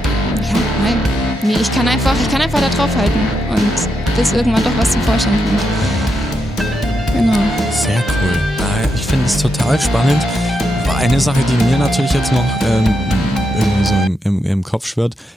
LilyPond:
<<
  \new Staff \with { instrumentName = "Lead electric guitar" } { \time 4/4 \key d \minor \tempo 4 = 119 r1 | r1 | r1 | r4 c''16 d''16 f''2 d''16 c''16 |
g'8 g'8 r2 f''16 g''16 f''16 f''16 | g''16 f''16 f''16 g''16 f''8 f''8 r4 f''16 g''16 f''16 f''16 | g''16 g''16 g''16 g''16 g''8 g''8 r8 g''4. | }
  \new Staff \with { instrumentName = "Overdriven electric guitar" } { \clef bass \time 4/4 \key d \minor <g, d g>8 <d, a,>8 <d, a, d>4 <c g c'>8 r8 <c g c'>4 | <d, a, d>8 <d, a,>8 <f, c f>4 <d, a, d>8 <d, a,>8 <f, c f>8 <d, a,>8 | <g, d g>8 <d, a,>8 <d, a, d>8 <f, c f>8 <c g c'>8 <gis, ees gis>8 <a, e a>8 <c g c'>8 | <d, a, d>8 <d, a,>8 <d, a,>8 <d, a,>8 <d, a,>8 <d, a, d>8 <d, a,>8 <d, a,>8 |
<g, d g>8 <g, d>8 <g, d>8 <g, d>8 <g, d g>8 <g, d>8 <g, d>8 <bes, f bes>8 | <bes, f bes>8 <bes, f>8 <bes, f>8 <bes, f>8 <bes, f>8 <bes, f bes>8 <bes, f>8 <bes, f>8 | <c g c'>8 <c g>8 <c g>8 <c g>8 <c g c'>8 <c g>8 <c g>8 <c g>8 | }
  \new Staff \with { instrumentName = "Overdriven electric guitar" } { \clef bass \time 4/4 \key d \minor <g, d g>8 <d, a,>8 <d, a, d>4 <c g c'>8 r8 <c g c'>4 | <d, a, d>8 <d, a,>8 <f, c f>4 <d, a, d>8 <d, a,>8 <f, c f>8 <d, a,>8 | <g, d g>8 <d, a,>8 <d, a, d>8 <f, c f>8 <c g c'>8 <gis, ees gis>8 <a, e a>8 <c g c'>8 | <d, a, d>8 <d, a,>8 <d, a,>8 <d, a,>8 <d, a,>8 <d, a, d>8 <d, a,>8 <d, a,>8 |
<g, d g>8 <g, d>8 <g, d>8 <g, d>8 <g, d g>8 <g, d>8 <g, d>8 <bes, f bes>8 | <bes, f bes>8 <bes, f>8 <bes, f>8 <bes, f>8 <bes, f>8 <bes, f bes>8 <bes, f>8 <bes, f>8 | <c g c'>8 <c g>8 <c g>8 <c g>8 <c g c'>8 <c g>8 <c g>8 <c g>8 | }
  \new Staff \with { instrumentName = "Fingered electric bass" } { \clef bass \time 4/4 \key d \minor g,,8 d,,8 d,,4 c,8 r8 c,4 | d,,8 d,,8 f,,4 d,,8 d,,8 f,,8 d,,8 | g,,8 d,,8 d,,8 f,,8 c,8 gis,,8 a,,8 c,8 | d,,8 d,,8 d,,8 g,,8 c,8 d,,8 d,4 |
g,,8 g,,8 g,,8 c,8 f,8 g,,8 c,8 bes,,8 | bes,,8 bes,,8 bes,,8 d,8 g,8 bes,,8 b,,4 | c,8 c,8 c,8 f,8 bes,8 c,8 c,4 | }
  \new DrumStaff \with { instrumentName = "Drums" } \drummode { \time 4/4 <cymc bd>4 <cymc sn>4 <cymc bd>8. sn16 <cymc sn>4 | <cymc bd>4 <cymc sn>4 <cymc bd>4 <cymc sn>4 | <cymc bd>4 <cymc sn>8 bd8 <cymc bd>8. sn16 sn8 toml16 tomfh16 | <bd cymr>8 cymr8 <cymr sn>8 <bd cymr>8 <bd cymr>8 cymr8 <cymr sn>8 cymr8 |
<bd cymr>8 cymr8 <cymr sn>8 <bd cymr>8 <bd cymr>8 cymr8 <cymr sn>8 <bd cymr>8 | cymr8 cymr8 <cymr sn>8 <bd cymr>8 <bd cymr>8 cymr16 sn16 <cymr sn>8 cymr8 | <bd cymr>8 cymr8 <cymr sn>8 <bd cymr>8 <bd cymr>8 cymr8 <cymr sn>8 cymr8 | }
>>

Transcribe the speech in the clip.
ja, mal, mir, ich kann einfach, ich kann einfach da drauf halten und bis irgendwann doch was zum Vorschein kommt. Genau. Sehr cool. Ah, ich finde es total spannend. Eine Sache, die mir natürlich jetzt noch ähm, irgendwie so im, im, im Kopf schwirrt,